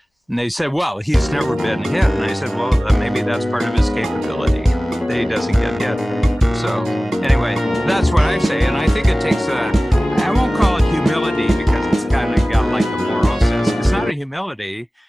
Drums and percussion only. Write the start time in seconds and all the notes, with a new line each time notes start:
1.14 kick, closed hi-hat
1.41 cross-stick, closed hi-hat
1.58 closed hi-hat
1.84 cross-stick, closed hi-hat
2.01 kick, closed hi-hat
2.28 cross-stick, closed hi-hat
2.46 closed hi-hat
2.72 kick, cross-stick, closed hi-hat
2.90 kick, closed hi-hat
3.16 cross-stick, closed hi-hat
3.34 closed hi-hat
3.60 cross-stick, closed hi-hat
3.77 kick, closed hi-hat
4.04 cross-stick, closed hi-hat
4.22 closed hi-hat
4.47 kick, cross-stick, closed hi-hat
4.65 kick, closed hi-hat
4.92 cross-stick, closed hi-hat
5.10 closed hi-hat
5.36 cross-stick, closed hi-hat
5.53 kick, closed hi-hat
5.80 cross-stick, closed hi-hat
5.98 closed hi-hat
6.23 kick, cross-stick, closed hi-hat
6.40 kick, closed hi-hat
6.67 cross-stick, closed hi-hat
6.85 closed hi-hat
7.12 cross-stick, closed hi-hat
7.29 kick, closed hi-hat
7.56 cross-stick, closed hi-hat
7.73 snare
7.88 snare
8.03 floor tom
8.17 kick, crash
8.44 snare, closed hi-hat
8.61 kick, closed hi-hat
8.87 kick, snare, closed hi-hat
9.04 kick, closed hi-hat
9.31 snare, closed hi-hat
9.49 closed hi-hat
9.74 kick, snare, closed hi-hat
9.92 kick, closed hi-hat
10.18 snare, closed hi-hat
10.35 kick, closed hi-hat
10.62 kick, snare, closed hi-hat
10.79 kick, closed hi-hat
11.06 snare, closed hi-hat
11.23 closed hi-hat
11.49 kick, snare, closed hi-hat
11.67 kick, closed hi-hat
11.93 snare, closed hi-hat
12.10 kick, closed hi-hat
12.37 kick, snare, closed hi-hat
12.53 kick, closed hi-hat
12.80 snare, closed hi-hat
12.98 closed hi-hat
13.23 kick, snare, closed hi-hat
13.41 kick, closed hi-hat
13.67 snare, closed hi-hat
13.85 kick, closed hi-hat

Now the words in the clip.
and they said well he's never been hit and i said well maybe that's part of his capability that he doesn't get hit so anyway that's what i say and i think it takes a i won't call it humility because it's kind of got like a moral sense it's not a humility